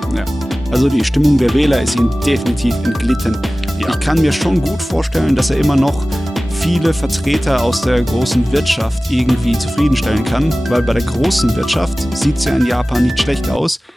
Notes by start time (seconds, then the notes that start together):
Already playing: A5
0.02 G3 C4 E4, kick, closed hi-hat, high woodblock, shaker
0.16 closed hi-hat, shaker
0.26 D2 G3 C4 E4 A4, open hi-hat, shaker
0.41 G3 C4 E4, closed hi-hat, shaker
0.51 G4, kick, snare, closed hi-hat, shaker
0.65 G3 C4 E4, closed hi-hat, shaker
0.75 D2 E5, open hi-hat, shaker
0.90 E4, open hi-hat, shaker
1.00 kick, closed hi-hat, shaker
1.14 closed hi-hat, shaker
1.24 D2 G3 C4 E4, open hi-hat, shaker
1.39 kick, closed hi-hat, shaker
1.48 G4, kick, snare, closed hi-hat, high woodblock, shaker
1.63 G3 C4 F#4, snare, closed hi-hat, shaker
1.73 D2 E5, open hi-hat, shaker
1.88 E4, snare, closed hi-hat, shaker
1.97 G3 D4 E4 F#4 E5 D6, kick, closed hi-hat, shaker
2.12 closed hi-hat, shaker
2.22 E2 G3 D4 G4 A4, open hi-hat, muted conga, shaker
2.36 G3 D4 E4 G4, closed hi-hat, shaker
2.46 G4, kick, snare, closed hi-hat, muted conga, shaker
2.60 G3 D4 G4, closed hi-hat, shaker
2.70 E2 E5, open hi-hat, low conga, shaker
2.85 E4 G6, closed hi-hat, muted conga, shaker
2.95 kick, closed hi-hat, high woodblock, shaker
3.09 E6, muted conga, shaker
3.19 E2, open hi-hat, high conga, shaker
3.33 G3 D4 G4, kick, closed hi-hat, shaker
3.44 G4, kick, snare, closed hi-hat, muted conga, shaker
3.57 closed hi-hat, shaker
3.68 E2 E5, open hi-hat, muted conga, shaker
3.83 E4, closed hi-hat, high woodblock, shaker
3.92 G3 D4 E4 F#4 G6, kick, closed hi-hat, high woodblock, shaker
4.07 G6, closed hi-hat, muted conga, shaker
4.16 E2 G3 D4 F#4 A4, open hi-hat, high conga, shaker
4.30 G3 D4 E4 F#4, closed hi-hat, muted conga, shaker
4.41 G4, kick, snare, closed hi-hat, shaker
4.55 G3 D4 F#4, closed hi-hat, shaker
4.66 E2 E5, open hi-hat, muted conga, low conga, shaker
4.80 E4, open hi-hat, shaker
4.90 kick, closed hi-hat, muted conga, shaker
5.04 shaker
5.14 E2 G3 D4 F#4, open hi-hat, shaker
5.29 kick, closed hi-hat, muted conga, shaker
5.39 G4, kick, snare, closed hi-hat, high conga, high woodblock, shaker
5.53 G3 D4 G4, closed hi-hat, muted conga, shaker
5.63 E2 E5, open hi-hat, high conga, shaker
5.78 E4, closed hi-hat, shaker
5.87 G3 D4 E4 F#4, kick, closed hi-hat, muted conga, shaker
6.02 closed hi-hat, shaker
6.12 E2 G3 D4 G4 A4, open hi-hat, muted conga, shaker
6.26 G3 D4 E4 G4, closed hi-hat, shaker
6.36 G4, kick, snare, closed hi-hat, shaker
6.50 G3 D4 G4, closed hi-hat, muted conga, shaker
6.61 E2 E5, open hi-hat, low conga, shaker
6.75 E4, closed hi-hat, muted conga, shaker
6.85 kick, closed hi-hat, high woodblock, shaker
7.00 shaker
7.09 E2, open hi-hat, muted conga, high conga, shaker
7.23 G3 D4 G4, kick, closed hi-hat, shaker
7.34 G4, kick, snare, closed hi-hat, muted conga, shaker
7.48 closed hi-hat, shaker
7.58 E2 E5, open hi-hat, shaker
7.72 E4, closed hi-hat, muted conga, high woodblock, shaker
7.82 G3 D4 E4 F#4, kick, closed hi-hat, high woodblock, shaker
7.97 closed hi-hat, muted conga, shaker
8.07 E2 G3 D4 F#4 A4, open hi-hat, high conga, shaker
8.21 G3 D4 E4 F#4, closed hi-hat, shaker
8.31 G4, kick, snare, closed hi-hat, muted conga, shaker
8.46 G3 D4 F#4, closed hi-hat, shaker
8.55 E2 E5, open hi-hat, muted conga, low conga, shaker
8.70 E4, open hi-hat, shaker
8.80 kick, closed hi-hat, shaker
8.94 muted conga, shaker
9.04 E2, open hi-hat, shaker
9.18 G3 D4 F#4, kick, closed hi-hat, muted conga, shaker
9.29 B3, kick, snare, closed hi-hat, high conga, high woodblock, shaker
9.43 closed hi-hat, shaker
9.53 E2 G4, open hi-hat, muted conga, high conga, shaker
9.68 E5, closed hi-hat, shaker
9.78 G3 C4 E4 D6, kick, closed hi-hat, shaker
9.92 closed hi-hat, shaker
10.02 D2 G3 C4 F#4 A4, open hi-hat, muted conga, shaker
10.16 G3 C4 E4 F#4, closed hi-hat, shaker
10.27 G4, kick, snare, closed hi-hat, muted conga, shaker
10.40 G3 C4 F#4, closed hi-hat, shaker
10.51 D2 E5, open hi-hat, low conga, shaker
10.65 E4 G6, closed hi-hat, muted conga, shaker
10.76 kick, closed hi-hat, high woodblock, shaker
10.90 muted conga, shaker
10.99 D2, open hi-hat, high conga, shaker
11.14 G3 C4 F#4, kick, closed hi-hat, shaker
11.24 G4, kick, snare, closed hi-hat, muted conga, shaker
11.38 E6, closed hi-hat, shaker
11.49 D2 E5, open hi-hat, muted conga, shaker
11.63 E4, closed hi-hat, high woodblock, shaker
11.73 G3 C4 E4, kick, closed hi-hat, high woodblock, shaker
11.87 closed hi-hat, muted conga, shaker
11.97 D2 G3 C4 E4 A4, open hi-hat, high conga, shaker
12.11 G3 C4 E4, closed hi-hat, muted conga, shaker
12.21 G4, kick, snare, closed hi-hat, shaker
12.36 G3 C4 E4, closed hi-hat, shaker
12.46 D2 E5 G6, open hi-hat, muted conga, low conga, shaker
12.61 E4 G6, open hi-hat, shaker
12.70 kick, closed hi-hat, muted conga, shaker
12.85 shaker
12.95 D2 G3 C4 E4 A6, open hi-hat, shaker
13.09 A6, kick, closed hi-hat, muted conga, shaker
13.19 G4, kick, snare, closed hi-hat, high conga, high woodblock, shaker
13.33 G3 C4 F#4, closed hi-hat, muted conga, shaker
13.44 D2 E5, open hi-hat, high conga, shaker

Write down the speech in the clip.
Ja. Also die Stimmung der Wähler ist ihm definitiv entglitten. Ja. Ich kann mir schon gut vorstellen, dass er immer noch viele Vertreter aus der großen Wirtschaft irgendwie zufriedenstellen kann, weil bei der großen Wirtschaft sieht es ja in Japan nicht schlecht aus.